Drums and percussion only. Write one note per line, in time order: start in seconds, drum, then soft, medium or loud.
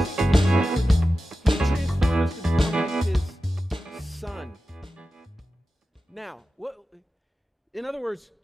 0.05 open hi-hat medium
0.19 closed hi-hat medium
0.34 kick loud
0.34 snare loud
0.34 closed hi-hat medium
0.63 open hi-hat medium
0.76 closed hi-hat medium
0.90 kick loud
0.90 closed hi-hat medium
1.18 open hi-hat medium
1.33 closed hi-hat soft
1.46 kick loud
1.46 snare loud
1.46 closed hi-hat medium
1.75 open hi-hat medium
1.89 closed hi-hat soft
2.03 kick loud
2.03 closed hi-hat medium
2.30 open hi-hat medium
2.45 closed hi-hat soft
2.59 kick loud
2.59 snare loud
2.59 closed hi-hat medium
2.88 open hi-hat medium
3.01 closed hi-hat medium
3.15 kick loud
3.15 closed hi-hat medium
3.43 open hi-hat medium
3.58 closed hi-hat soft
3.70 kick loud
3.70 snare loud
3.70 closed hi-hat medium
4.00 open hi-hat medium
4.13 closed hi-hat soft
4.27 kick loud
4.27 closed hi-hat medium
4.54 open hi-hat medium
4.68 closed hi-hat soft
4.83 kick loud
4.83 snare loud
4.83 closed hi-hat medium
5.11 open hi-hat medium
5.24 closed hi-hat medium
5.39 kick loud
5.39 closed hi-hat medium
5.67 open hi-hat medium
5.81 closed hi-hat soft
5.95 kick loud
5.95 snare medium
6.24 snare medium
6.37 snare medium